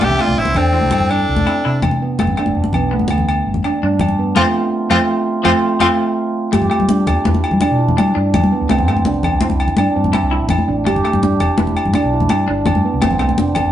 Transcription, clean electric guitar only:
0, 0, Header, 1, 3, 480
1, 0, Start_track
1, 0, Tempo, 361228
1, 15, Time_signature, 12, 3, 24, 8
1, 18223, End_track
2, 0, Start_track
2, 0, Title_t, "Clean electric guitar"
2, 0, Program_c, 0, 27
2, 15, Note_on_c, 0, 57, 88
2, 137, Note_off_c, 0, 57, 0
2, 260, Note_on_c, 0, 57, 78
2, 502, Note_off_c, 0, 57, 0
2, 972, Note_on_c, 0, 60, 74
2, 1217, Note_off_c, 0, 60, 0
2, 1947, Note_on_c, 0, 64, 76
2, 2067, Note_off_c, 0, 64, 0
2, 2191, Note_on_c, 0, 64, 87
2, 2432, Note_off_c, 0, 64, 0
2, 2918, Note_on_c, 0, 57, 91
2, 3037, Note_off_c, 0, 57, 0
2, 3156, Note_on_c, 0, 57, 77
2, 3397, Note_off_c, 0, 57, 0
2, 3869, Note_on_c, 0, 59, 72
2, 4113, Note_off_c, 0, 59, 0
2, 4841, Note_on_c, 0, 62, 78
2, 4961, Note_off_c, 0, 62, 0
2, 5091, Note_on_c, 0, 62, 82
2, 5330, Note_off_c, 0, 62, 0
2, 5783, Note_on_c, 0, 53, 98
2, 5792, Note_on_c, 0, 57, 85
2, 5797, Note_on_c, 0, 60, 78
2, 5869, Note_off_c, 0, 53, 0
2, 5869, Note_off_c, 0, 57, 0
2, 5870, Note_off_c, 0, 60, 0
2, 6510, Note_on_c, 0, 60, 94
2, 6512, Note_on_c, 0, 57, 83
2, 6520, Note_on_c, 0, 53, 76
2, 6591, Note_off_c, 0, 57, 0
2, 6592, Note_off_c, 0, 53, 0
2, 6594, Note_off_c, 0, 60, 0
2, 7218, Note_on_c, 0, 53, 94
2, 7224, Note_on_c, 0, 57, 83
2, 7229, Note_on_c, 0, 60, 96
2, 7305, Note_off_c, 0, 53, 0
2, 7306, Note_off_c, 0, 57, 0
2, 7311, Note_off_c, 0, 60, 0
2, 7702, Note_on_c, 0, 53, 93
2, 7708, Note_on_c, 0, 57, 82
2, 7717, Note_on_c, 0, 60, 84
2, 7789, Note_off_c, 0, 53, 0
2, 7789, Note_off_c, 0, 57, 0
2, 7790, Note_off_c, 0, 60, 0
2, 8665, Note_on_c, 0, 57, 95
2, 8790, Note_off_c, 0, 57, 0
2, 8899, Note_on_c, 0, 57, 85
2, 9147, Note_off_c, 0, 57, 0
2, 9639, Note_on_c, 0, 59, 81
2, 9882, Note_off_c, 0, 59, 0
2, 10591, Note_on_c, 0, 62, 82
2, 10715, Note_off_c, 0, 62, 0
2, 10830, Note_on_c, 0, 62, 90
2, 11075, Note_off_c, 0, 62, 0
2, 11550, Note_on_c, 0, 57, 98
2, 11674, Note_off_c, 0, 57, 0
2, 11801, Note_on_c, 0, 57, 84
2, 12042, Note_off_c, 0, 57, 0
2, 12511, Note_on_c, 0, 60, 83
2, 12754, Note_off_c, 0, 60, 0
2, 13461, Note_on_c, 0, 64, 85
2, 13586, Note_off_c, 0, 64, 0
2, 13703, Note_on_c, 0, 64, 85
2, 13947, Note_off_c, 0, 64, 0
2, 14677, Note_on_c, 0, 57, 84
2, 14917, Note_off_c, 0, 57, 0
2, 15386, Note_on_c, 0, 59, 83
2, 15628, Note_off_c, 0, 59, 0
2, 16344, Note_on_c, 0, 62, 78
2, 16464, Note_off_c, 0, 62, 0
2, 16578, Note_on_c, 0, 62, 91
2, 16821, Note_off_c, 0, 62, 0
2, 17301, Note_on_c, 0, 57, 99
2, 17421, Note_off_c, 0, 57, 0
2, 17535, Note_on_c, 0, 57, 85
2, 17777, Note_off_c, 0, 57, 0
2, 18223, End_track
3, 0, Start_track
3, 0, Title_t, "Muted clean electric guitar strokes"
3, 14422, Note_on_c, 9, 29, 104
3, 14555, Note_off_c, 9, 29, 0
3, 18223, End_track
0, 0, End_of_file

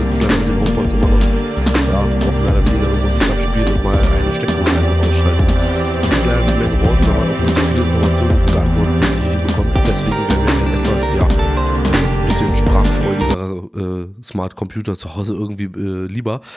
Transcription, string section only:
0, 0, Header, 1, 2, 480
1, 0, Start_track
1, 0, Tempo, 363636
1, 1357, Time_signature, 4, 2, 24, 8
1, 17614, End_track
2, 0, Start_track
2, 0, Title_t, "String section"
2, 0, Program_c, 0, 48
2, 0, Note_on_c, 0, 50, 74
2, 0, Note_on_c, 0, 58, 86
2, 0, Note_on_c, 0, 67, 81
2, 0, Note_on_c, 0, 74, 76
2, 5197, Note_on_c, 0, 52, 93
2, 5202, Note_off_c, 0, 50, 0
2, 5726, Note_on_c, 0, 60, 85
2, 6599, Note_off_c, 0, 58, 0
2, 12877, Note_off_c, 0, 52, 0
2, 12877, Note_on_c, 0, 50, 84
2, 13270, Note_on_c, 0, 58, 83
2, 14419, Note_off_c, 0, 60, 0
2, 17614, Note_off_c, 0, 50, 0
2, 17614, Note_off_c, 0, 58, 0
2, 17614, Note_off_c, 0, 67, 0
2, 17614, Note_off_c, 0, 74, 0
2, 17614, End_track
0, 0, End_of_file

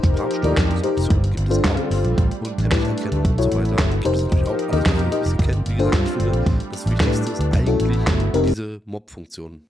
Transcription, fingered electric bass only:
0, 0, Header, 1, 2, 480
1, 0, Start_track
1, 0, Tempo, 535714
1, 31, Time_signature, 4, 2, 24, 8
1, 7651, End_track
2, 0, Start_track
2, 0, Title_t, "Fingered electric bass"
2, 0, Program_c, 0, 33
2, 33, Note_on_c, 0, 29, 106
2, 129, Note_off_c, 0, 29, 0
2, 387, Note_on_c, 0, 39, 94
2, 485, Note_off_c, 0, 39, 0
2, 511, Note_on_c, 0, 41, 101
2, 705, Note_off_c, 0, 41, 0
2, 870, Note_on_c, 0, 29, 89
2, 967, Note_off_c, 0, 29, 0
2, 991, Note_on_c, 0, 31, 97
2, 1185, Note_off_c, 0, 31, 0
2, 1228, Note_on_c, 0, 31, 101
2, 1423, Note_off_c, 0, 31, 0
2, 1471, Note_on_c, 0, 43, 117
2, 1568, Note_off_c, 0, 43, 0
2, 1706, Note_on_c, 0, 31, 90
2, 1805, Note_off_c, 0, 31, 0
2, 1828, Note_on_c, 0, 34, 91
2, 1926, Note_off_c, 0, 34, 0
2, 1953, Note_on_c, 0, 33, 100
2, 2049, Note_off_c, 0, 33, 0
2, 2312, Note_on_c, 0, 33, 106
2, 2409, Note_off_c, 0, 33, 0
2, 2432, Note_on_c, 0, 45, 100
2, 2625, Note_off_c, 0, 45, 0
2, 2793, Note_on_c, 0, 38, 83
2, 2889, Note_off_c, 0, 38, 0
2, 2910, Note_on_c, 0, 35, 102
2, 3104, Note_off_c, 0, 35, 0
2, 3155, Note_on_c, 0, 33, 86
2, 3347, Note_off_c, 0, 33, 0
2, 3392, Note_on_c, 0, 31, 103
2, 3585, Note_off_c, 0, 31, 0
2, 3634, Note_on_c, 0, 29, 93
2, 3826, Note_off_c, 0, 29, 0
2, 3872, Note_on_c, 0, 29, 111
2, 3968, Note_off_c, 0, 29, 0
2, 4234, Note_on_c, 0, 39, 99
2, 4330, Note_off_c, 0, 39, 0
2, 4352, Note_on_c, 0, 41, 89
2, 4545, Note_off_c, 0, 41, 0
2, 4711, Note_on_c, 0, 29, 97
2, 4808, Note_off_c, 0, 29, 0
2, 4831, Note_on_c, 0, 31, 101
2, 5024, Note_off_c, 0, 31, 0
2, 5071, Note_on_c, 0, 31, 92
2, 5265, Note_off_c, 0, 31, 0
2, 5313, Note_on_c, 0, 43, 121
2, 5409, Note_off_c, 0, 43, 0
2, 5551, Note_on_c, 0, 31, 87
2, 5648, Note_off_c, 0, 31, 0
2, 5665, Note_on_c, 0, 34, 100
2, 5764, Note_off_c, 0, 34, 0
2, 5792, Note_on_c, 0, 33, 95
2, 5888, Note_off_c, 0, 33, 0
2, 6146, Note_on_c, 0, 33, 101
2, 6245, Note_off_c, 0, 33, 0
2, 6273, Note_on_c, 0, 45, 94
2, 6466, Note_off_c, 0, 45, 0
2, 6622, Note_on_c, 0, 38, 83
2, 6722, Note_off_c, 0, 38, 0
2, 6750, Note_on_c, 0, 35, 104
2, 6944, Note_off_c, 0, 35, 0
2, 6987, Note_on_c, 0, 33, 93
2, 7182, Note_off_c, 0, 33, 0
2, 7228, Note_on_c, 0, 31, 100
2, 7423, Note_off_c, 0, 31, 0
2, 7467, Note_on_c, 0, 29, 89
2, 7651, Note_off_c, 0, 29, 0
2, 7651, End_track
0, 0, End_of_file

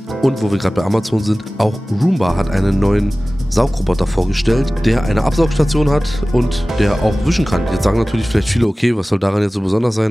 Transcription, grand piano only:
0, 0, Header, 1, 2, 480
1, 0, Start_track
1, 0, Key_signature, 0, "minor"
1, 0, Tempo, 550459
1, 78, Time_signature, 4, 2, 24, 8
1, 7538, End_track
2, 0, Start_track
2, 0, Title_t, "Grand piano"
2, 0, Program_c, 0, 0
2, 0, Control_c, 0, 64, 127
2, 64, Note_on_c, 0, 57, 71
2, 72, Note_on_c, 0, 64, 64
2, 81, Note_on_c, 0, 67, 63
2, 89, Note_on_c, 0, 71, 66
2, 99, Note_on_c, 0, 72, 80
2, 1956, Note_off_c, 0, 57, 0
2, 1960, Note_off_c, 0, 64, 0
2, 1965, Note_off_c, 0, 67, 0
2, 1969, Note_off_c, 0, 71, 0
2, 1973, Note_off_c, 0, 72, 0
2, 1983, Note_on_c, 0, 52, 74
2, 1992, Note_on_c, 0, 59, 66
2, 2001, Note_on_c, 0, 65, 63
2, 2008, Control_c, 0, 64, 0
2, 2009, Note_on_c, 0, 68, 63
2, 2018, Note_on_c, 0, 74, 81
2, 2162, Control_c, 0, 64, 127
2, 3876, Note_off_c, 0, 52, 0
2, 3880, Note_off_c, 0, 59, 0
2, 3884, Note_off_c, 0, 65, 0
2, 3889, Note_off_c, 0, 68, 0
2, 3893, Note_off_c, 0, 74, 0
2, 3904, Note_on_c, 0, 52, 73
2, 3913, Note_on_c, 0, 59, 65
2, 3922, Note_on_c, 0, 65, 67
2, 3930, Note_on_c, 0, 68, 66
2, 3939, Note_on_c, 0, 74, 78
2, 5557, Note_off_c, 0, 52, 0
2, 5562, Note_off_c, 0, 59, 0
2, 5566, Note_off_c, 0, 65, 0
2, 5571, Note_off_c, 0, 68, 0
2, 5575, Note_off_c, 0, 74, 0
2, 5592, Note_on_c, 0, 52, 57
2, 5597, Note_on_c, 0, 59, 52
2, 5601, Note_on_c, 0, 65, 51
2, 5605, Note_on_c, 0, 68, 51
2, 5610, Note_on_c, 0, 74, 61
2, 5833, Note_on_c, 0, 57, 116
2, 5835, Note_off_c, 0, 52, 0
2, 5837, Note_off_c, 0, 59, 0
2, 5837, Note_on_c, 0, 64, 102
2, 5840, Note_off_c, 0, 65, 0
2, 5841, Note_on_c, 0, 67, 104
2, 5842, Note_off_c, 0, 68, 0
2, 5844, Note_off_c, 0, 74, 0
2, 5846, Note_on_c, 0, 71, 101
2, 5848, Control_c, 0, 64, 0
2, 5850, Note_on_c, 0, 72, 126
2, 6000, Control_c, 0, 64, 127
2, 6415, Note_off_c, 0, 57, 0
2, 6417, Note_off_c, 0, 64, 0
2, 6419, Note_off_c, 0, 67, 0
2, 6421, Note_off_c, 0, 71, 0
2, 6423, Note_off_c, 0, 72, 0
2, 6554, Note_on_c, 0, 57, 94
2, 6558, Note_on_c, 0, 64, 81
2, 6562, Note_on_c, 0, 67, 83
2, 6566, Note_on_c, 0, 71, 79
2, 6571, Note_on_c, 0, 72, 97
2, 6655, Note_off_c, 0, 57, 0
2, 6658, Note_off_c, 0, 64, 0
2, 6660, Note_off_c, 0, 67, 0
2, 6662, Note_off_c, 0, 71, 0
2, 6664, Note_off_c, 0, 72, 0
2, 6678, Note_on_c, 0, 57, 82
2, 6683, Note_on_c, 0, 64, 76
2, 6687, Note_on_c, 0, 67, 74
2, 6691, Note_on_c, 0, 71, 73
2, 6695, Note_on_c, 0, 74, 93
2, 7446, Note_off_c, 0, 57, 0
2, 7449, Note_off_c, 0, 64, 0
2, 7451, Note_off_c, 0, 67, 0
2, 7453, Note_off_c, 0, 71, 0
2, 7455, Note_off_c, 0, 74, 0
2, 7538, End_track
0, 0, End_of_file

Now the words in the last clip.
Und wo wir gerade bei Amazon sind, auch Roomba hat einen neuen Saugroboter vorgestellt, der eine Absaugstation hat und der auch wischen kann. Jetzt sagen natürlich vielleicht viele, okay, was soll daran jetzt so besonders sein?